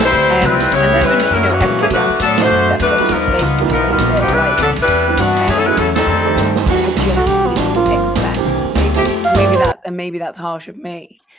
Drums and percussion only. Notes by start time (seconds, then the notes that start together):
0.00 snare, ride
0.42 kick, hi-hat pedal, ride
0.60 snare, ride
0.71 kick, ride
1.01 kick, hi-hat pedal, ride
1.19 ride
1.31 kick
1.60 kick, hi-hat pedal, ride
1.79 ride
1.90 kick, ride
2.19 kick, hi-hat pedal, ride
2.38 snare, ride
2.79 kick, hi-hat pedal, ride
2.98 ride
3.09 kick, ride
3.28 kick
3.39 kick, hi-hat pedal, ride
3.58 ride
3.69 kick, ride
3.98 kick, hi-hat pedal, ride
4.17 ride
4.28 kick, ride
4.57 kick, hi-hat pedal, ride
4.76 ride
4.88 kick, ride
5.17 kick, hi-hat pedal, ride
5.36 ride
5.47 kick, ride
5.77 kick, hi-hat pedal, ride
5.96 snare, ride
6.37 snare, hi-hat pedal
6.56 snare
6.66 kick, crash
6.96 kick, snare, hi-hat pedal, ride
7.26 kick, ride
7.56 kick, snare, hi-hat pedal, ride
7.75 ride
7.86 kick, ride
8.15 kick, snare, hi-hat pedal, ride
8.34 ride
8.46 kick
8.75 kick, snare, hi-hat pedal, ride
8.94 ride
9.05 kick, ride
9.24 ride
9.34 kick, snare, hi-hat pedal, ride
9.53 ride
9.64 kick, ride